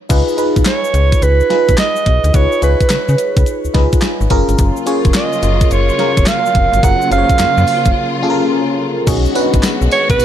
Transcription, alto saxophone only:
0.67 1.24 C#5 medium
1.23 1.79 B4 loud
1.79 2.36 D#5 loud
2.35 2.63 C#5 loud
2.64 3.71 B4 medium
5.16 5.73 D#5 medium
5.72 6.29 C#5 loud
6.28 6.85 F5 loud
6.83 7.11 F#5 loud
7.12 8.20 F5 loud
9.92 10.09 C#5 loud
10.10 10.24 B4 loud

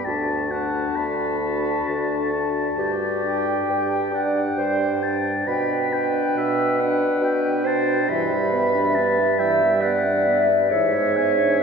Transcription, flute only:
0.07 0.50 A5 soft
0.50 1.40 A5 soft
1.41 2.31 A5 soft
2.32 2.76 A5 soft
3.25 4.12 G5 soft
4.15 5.02 G5 soft
5.03 5.46 G5 soft
5.48 5.91 G5 soft
5.91 6.77 G5 soft
6.77 7.63 G5 soft
7.64 8.07 G5 soft
8.08 11.62 E5 soft

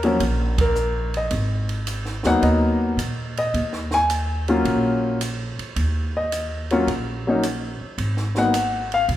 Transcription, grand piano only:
0.00 0.19 F3 medium
0.00 0.19 A#3 medium
0.00 0.56 A#4 medium
0.04 0.19 F#3 medium
0.04 0.19 C#4 medium
0.61 1.11 A#4 medium
1.17 1.32 D#5 medium
2.25 2.95 F#3 medium
2.25 2.95 A#3 medium
2.25 2.95 B3 medium
2.25 2.95 D#4 medium
2.25 2.43 F#5 medium
2.43 3.33 D#5 medium
3.39 3.89 D#5 medium
3.94 4.04 G#5 loud
4.49 5.18 F#3 medium
4.49 5.18 A#3 medium
4.49 5.18 C#4 medium
4.49 5.18 F4 medium
6.17 6.67 D#5 medium
6.71 6.86 F#3 medium
6.71 6.87 A#3 medium
6.71 6.87 C#4 medium
6.71 6.87 F4 medium
6.71 6.88 C#5 medium
7.27 7.42 F#3 medium
7.27 7.42 A#3 medium
7.27 7.43 C#4 medium
7.27 7.43 D#4 medium
8.36 8.52 F#3 soft
8.36 8.53 A#3 soft
8.36 8.53 B3 soft
8.36 8.53 D#4 medium
8.36 8.89 F#5 medium
8.94 9.04 F5 medium

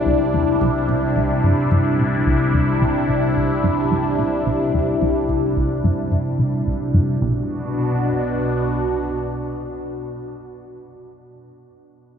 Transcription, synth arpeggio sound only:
0.06 0.17 C2 medium
0.34 0.60 E2 medium
0.61 0.87 C2 loud
0.89 1.06 C2 medium
1.16 1.34 C2 medium
1.44 1.54 G2 medium
1.71 1.97 G2 medium
1.99 2.16 B2 medium
2.26 2.37 C2 medium
2.54 2.80 E2 medium
2.81 3.08 C2 medium
3.09 3.26 C2 medium
3.36 3.54 C2 medium
3.64 3.74 G2 medium
3.92 4.18 G2 medium
4.19 4.37 B2 medium
4.46 4.57 C2 medium
4.74 5.00 E2 medium
5.02 5.28 C2 loud
5.29 5.47 C2 medium
5.57 5.74 C2 medium
5.84 5.95 G2 medium
6.12 6.38 G2 medium
6.39 6.65 C3 medium
6.67 6.84 C2 medium
6.94 7.05 G2 medium
7.22 7.47 B1 medium

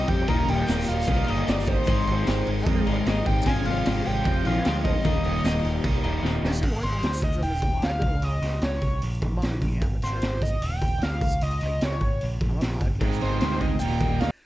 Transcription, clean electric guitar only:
0.00 0.27 G3 medium
0.00 0.27 C4 medium
0.00 0.30 D#4 medium
0.00 0.28 G4 medium
0.28 0.66 D#2 medium
0.28 0.67 A#2 medium
0.28 0.67 D#3 loud
0.28 0.68 G3 loud
0.28 0.69 A#3 loud
0.28 0.70 D#4 loud
0.67 1.08 D#2 loud
0.67 1.08 A#2 loud
0.67 0.89 D#3 loud
0.67 0.88 G3 loud
0.67 0.87 A#3 loud
0.67 0.86 D#4 loud
0.87 1.29 D#3 medium
0.87 1.28 G3 medium
0.87 1.27 A#3 medium
0.87 1.26 D#4 medium
1.27 1.45 D#3 medium
1.27 1.46 G3 medium
1.27 1.47 A#3 medium
1.27 1.48 D#4 medium
1.46 1.86 D#3 medium
1.46 1.86 G3 medium
1.46 1.87 A#3 medium
1.46 1.87 D#4 loud
1.86 2.25 G#2 loud
1.86 2.26 D#3 loud
1.86 2.27 G#3 loud
1.86 2.28 C4 loud
1.86 2.28 D#4 loud
2.26 3.46 G#2 loud
2.26 2.67 D#3 loud
2.26 2.49 G#3 loud
2.26 2.47 C4 loud
2.26 2.45 D#4 loud
2.46 2.89 G#3 medium
2.46 2.87 C4 medium
2.46 2.85 D#4 medium
2.87 3.07 G#3 medium
2.87 3.08 C4 medium
2.87 3.09 D#4 medium
3.07 3.45 D#3 medium
3.07 3.46 G#3 medium
3.07 3.47 C4 loud
3.07 3.47 D#4 medium
3.45 3.84 F2 loud
3.45 3.85 C3 loud
3.45 3.85 F3 medium
3.45 3.86 G#3 loud
3.45 3.87 C4 loud
3.45 3.87 F4 loud
3.85 4.25 F2 loud
3.85 4.25 C3 loud
3.85 4.08 F3 loud
3.85 4.06 G#3 loud
3.85 4.06 C4 loud
3.85 4.04 F4 loud
4.05 4.47 F3 medium
4.05 4.46 G#3 medium
4.05 4.45 C4 medium
4.05 4.44 F4 medium
4.45 4.64 F3 medium
4.45 4.65 G#3 medium
4.45 4.67 C4 medium
4.45 4.67 F4 medium
4.65 5.04 F3 medium
4.65 5.04 G#3 medium
4.65 5.05 C4 medium
4.65 5.05 F4 loud
5.04 5.43 D#2 loud
5.04 5.44 A#2 loud
5.04 5.44 D#3 loud
5.04 5.45 G3 loud
5.04 5.46 A#3 loud
5.04 5.46 D#4 loud
5.44 5.84 D#2 medium
5.44 5.84 A#2 loud
5.44 5.66 D#3 loud
5.44 5.65 G3 loud
5.44 5.64 A#3 loud
5.44 5.62 D#4 loud
5.63 6.06 D#3 medium
5.63 6.05 G3 medium
5.63 6.04 A#3 medium
5.63 6.02 D#4 medium
6.04 6.22 D#3 medium
6.04 6.23 G3 medium
6.04 6.24 A#3 medium
6.04 6.25 D#4 medium
6.23 6.62 D#3 medium
6.23 6.63 G3 medium
6.23 6.63 A#3 medium
6.23 6.63 D#4 medium
13.02 13.81 G#2 medium
13.22 13.61 G#3 medium
13.42 13.81 C4 medium
13.62 13.82 G#3 medium
13.81 14.31 D#2 medium
14.01 14.31 A#3 medium
14.20 14.31 D#3 medium

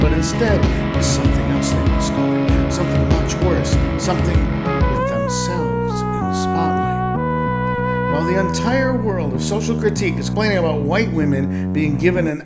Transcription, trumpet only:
4.65 4.80 G#4 medium
4.82 4.97 B4 medium
4.95 5.29 C#5 medium
5.27 5.60 B4 medium
5.58 5.92 A#4 medium
5.90 6.23 G#4 medium
6.21 7.18 F#4 medium
7.16 9.03 B4 medium

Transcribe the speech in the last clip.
but instead is something else they've discovered, something much worse, something with themselves in the spotlight. While the entire world of social critique is complaining about white women being given an